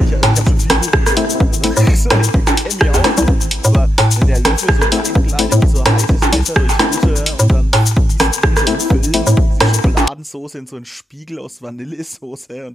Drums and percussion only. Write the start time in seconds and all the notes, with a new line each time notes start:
0.00 kick
0.23 open hi-hat, percussion blips
0.36 cabasa
0.46 kick
0.60 cabasa
0.70 cross-stick, open hi-hat, percussion blips
0.83 cabasa
0.93 kick, cross-stick
1.06 cross-stick, cabasa
1.17 open hi-hat
1.30 cabasa
1.40 kick
1.53 cabasa
1.64 open hi-hat
1.77 cabasa
1.87 kick
2.10 cross-stick, open hi-hat, percussion blips
2.24 cabasa
2.34 kick
2.47 percussion blips, cabasa
2.57 open hi-hat
2.71 cabasa
2.81 kick, cross-stick
2.94 cabasa, percussion blips
3.04 cross-stick, open hi-hat, percussion blips
3.17 cabasa
3.28 kick
3.41 cabasa
3.51 open hi-hat
3.64 cabasa
3.75 kick
3.98 open hi-hat, percussion blips
4.11 cabasa
4.22 kick
4.35 cabasa
4.45 cross-stick, open hi-hat, percussion blips
4.58 cabasa
4.68 kick, cross-stick
4.82 cross-stick, cabasa
4.92 open hi-hat
5.05 cabasa
5.15 kick
5.28 cabasa
5.39 open hi-hat
5.52 cabasa
5.62 kick
5.75 cabasa
5.86 cross-stick, open hi-hat, percussion blips
5.99 cabasa
6.09 kick
6.22 percussion blips, cabasa
6.33 open hi-hat
6.46 cabasa
6.56 kick, cross-stick
6.69 cabasa, percussion blips
6.79 cross-stick, open hi-hat, percussion blips
6.93 cabasa
7.03 kick
7.16 cabasa
7.26 open hi-hat
7.39 cabasa
7.50 kick
7.73 open hi-hat, percussion blips
7.86 cabasa
7.97 kick
8.10 cabasa
8.20 cross-stick, open hi-hat, percussion blips
8.33 cabasa
8.43 kick, cross-stick
8.56 cross-stick, cabasa
8.67 open hi-hat
8.80 cabasa
8.90 kick
9.03 cabasa
9.14 open hi-hat
9.27 cabasa
9.37 kick
9.60 cross-stick, open hi-hat, percussion blips
9.74 cabasa
9.84 kick
9.97 percussion blips, cabasa